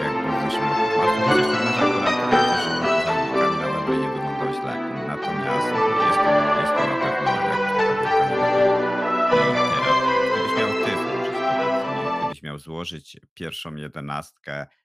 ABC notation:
X:1
M:2/4
L:1/16
Q:1/4=117
K:F
V:1 name="Violin section"
a2 g2 a4 | [K:G] c'2 f'2 e'2 d'2 | ^d'2 g'2 f'2 e'2 | a2 d'2 c'2 a2 |
g4 e2 f2 | g2 b2 a2 g2 | d4 e2 f2 | g2 b2 a2 g2 |
d4 z4 | [K:C] b2 d'2 c'2 b2 | c'2 e'2 e2 f2 | g2 b2 a4 |]
V:2 name="Violin section"
A2 G2 A4 | [K:G] c2 f2 e2 d2 | ^d2 g2 f2 e2 | A2 d2 c2 A2 |
G4 E2 F2 | G2 B2 A2 G2 | D4 E2 F2 | G2 B2 A2 G2 |
D4 z4 | [K:C] B2 d2 c2 B2 | c2 e2 E2 F2 | G2 B2 A4 |]
V:3 name="Viola section"
[CF]4 [A,F]4 | [K:G] z2 [DF] z3 [DG] z | z2 [B,A] z3 [B,G] z | z2 [CG] z3 [CG] z |
z2 [B,G] z B,2 A,2 | z4 d4- | d4 c4 | B4 A4 |
G4 B2 e2 | [K:C] d4 c4 | A4 G4 | e4 d4 |]
V:4 name="Cello section" clef=bass
A,,8 | [K:G] A,,4 B,,4 | B,,4 E,,4 | C,,4 C,,4 |
D,,4 D,,4 | G,,2 B,,2 A,,2 G,,2 | D,,4 E,,2 F,,2 | G,,8 |
B,,8 | [K:C] B,,4 C,4 | C,4 B,,4 | C,4 F,,4 |]
V:5 name="Double bass section" clef=bass
A,,,8 | [K:G] A,,,4 B,,,4 | B,,,4 E,,,4 | C,,4 C,,4 |
D,,4 D,,4 | G,,,2 B,,,2 A,,,2 G,,,2 | D,,4 E,,,2 F,,,2 | G,,,8 |
B,,,8 | [K:C] B,,,4 C,,4 | C,,4 B,,,4 | C,,4 F,,,4 |]